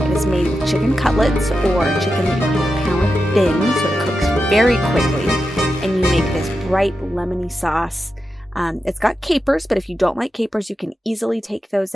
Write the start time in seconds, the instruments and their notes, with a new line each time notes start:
Already playing: upright bass C2
0.00 upright piano D#3 D#4 D#5, high conga, short guiro
0.15 upright piano D#3 D#4 D#5, cowbell, high conga, long guiro
0.31 high conga
0.45 upright piano G3 G4 C5, cowbell, high conga, short guiro, claves
0.60 upright bass C2, upright piano D#3 D#4 D#5, short guiro
0.75 cowbell, high conga, long guiro, claves
0.90 upright piano G3 G4 C5, high conga
0.99 trumpet section C5
1.04 upright bass G1, upright piano D#3 D#4 D#5, trumpet section G4 A#4, cowbell, high conga, short guiro
1.19 upright piano D3 D4 D5, cowbell, high conga, short guiro
1.35 trumpet section A#4 D5, cowbell, high conga, long guiro, claves
1.50 upright piano F3 F4 G4, trumpet section C5 D#5, high conga
1.64 trumpet section D5 F5, cowbell, high conga, short guiro
1.79 upright bass G2, upright piano D3 D4 D5, trumpet section D#5 G5, high conga, low conga, short guiro, claves
1.96 upright piano F3 F4 G4, cowbell, high conga, low conga, long guiro
2.10 upright piano F3 F4 G4, trumpet section D5 F5, high conga
2.25 upright bass C2, trumpet section D5 F5, cowbell, high conga, short guiro, claves
2.40 upright piano D#3 D#4 D#5, trumpet section C5 D#5, high conga, short guiro
2.55 upright piano D#3 D#4 C5, trumpet section G4 D5, cowbell, high conga, long guiro
2.85 upright piano G3 G4 C5, trumpet section G4 C5, cowbell, high conga, short guiro, claves
3.01 upright bass G2, upright piano D#3 D#4 D#5, short guiro
3.15 cowbell, high conga, long guiro, claves
3.31 upright piano G3 G4 C5, high conga
3.45 upright bass G2, upright piano D#3 D#4 D#5, trumpet section G4 A#4, cowbell, high conga, short guiro
3.60 upright piano D3 D4 D5, trumpet section A#4 D5, cowbell, short guiro
3.76 cowbell, high conga, long guiro, claves
3.91 upright piano F3 F4 G4, high conga
4.06 trumpet section D5 F5, cowbell, high conga, short guiro
4.21 upright bass D2, upright piano D3 D4 D5, high conga, low conga, short guiro, claves
4.36 upright piano F3 F4 G4, trumpet section D5 G5, cowbell, high conga, low conga, long guiro
4.52 upright piano F3 F4 G4, high conga
4.66 upright bass C2, trumpet section D5 F5, cowbell, high conga, short guiro, claves
4.82 upright piano D#3 D#4 D#5, high conga, short guiro
4.96 upright bass C2, upright piano C4 D#4 G4, trumpet section G4 C5 D#5, cowbell, low conga, long guiro, claves
5.26 upright bass C2, upright piano C4 D#4 G4, trumpet section G4 C5 D#5, cowbell, low conga, long guiro, claves
5.57 upright bass C2, upright piano C4 D#4 G4, trumpet section G4 C5 D#5, cowbell, low conga, long guiro, claves
6.02 upright bass C2, upright piano C4 D#4 G4, trumpet section G4 C5 D#5, cowbell, low conga, long guiro, claves
6.17 upright bass G1, upright piano G3 D4 F4 G4 A#4 D5, low bongo, low conga, long guiro, claves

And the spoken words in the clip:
It is made with chicken cutlets or chicken that you kind of pound thin so it cooks very quickly, and you make this bright lemony sauce. Um, it's got capers, but if you don't like capers, you can easily take those